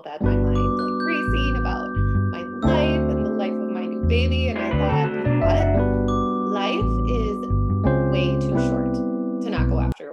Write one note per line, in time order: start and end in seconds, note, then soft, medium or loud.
0.21 0.66 G1 medium
0.21 2.60 G3 medium
0.21 2.60 B3 medium
0.21 2.61 D4 medium
0.21 2.61 F#4 medium
0.26 2.62 B4 medium
0.55 1.37 D6 medium
0.79 1.56 F#6 soft
1.00 1.77 G6 soft
1.28 1.70 A1 medium
1.96 2.11 G1 medium
2.15 2.27 G2 loud
2.62 3.21 D2 medium
2.62 5.36 A3 medium
2.62 5.37 C4 medium
2.62 5.37 D4 medium
2.62 3.45 E6 medium
2.67 2.73 F4 soft
2.67 5.39 C5 medium
2.73 5.41 F#4 medium
4.03 4.46 E2 medium
4.56 4.71 E4 medium
4.56 4.71 C5 medium
4.71 4.88 D2 medium
4.71 4.89 D4 medium
4.71 4.89 B4 medium
4.89 5.04 D3 medium
4.89 5.05 C4 medium
4.89 5.05 A4 medium
5.04 5.23 A3 medium
5.04 5.23 F#4 medium
5.24 5.39 B2 medium
5.24 5.73 F#3 soft
5.24 5.73 D4 soft
5.24 5.40 D5 medium
5.42 5.77 F#1 medium
5.42 5.59 E5 medium
5.60 5.93 F#5 medium
5.74 6.20 G1 medium
5.74 7.79 G3 medium
5.74 7.79 B3 medium
5.74 7.80 D4 medium
5.78 7.81 F#4 medium
5.78 7.81 B4 medium
6.08 6.91 D6 medium
6.81 7.24 A1 medium
7.50 7.65 G1 medium
7.70 7.82 G2 medium
7.84 8.54 C#2 medium
7.84 8.53 G#3 medium
7.84 8.53 C4 medium
7.84 8.54 C#4 medium
7.84 8.54 F4 medium
7.84 8.54 C5 medium
8.52 8.97 C2 loud
8.52 9.92 G3 medium
8.52 9.92 B3 medium
8.52 9.92 C4 medium
8.52 9.92 E4 medium
8.57 9.92 B4 medium
9.57 9.92 B1 medium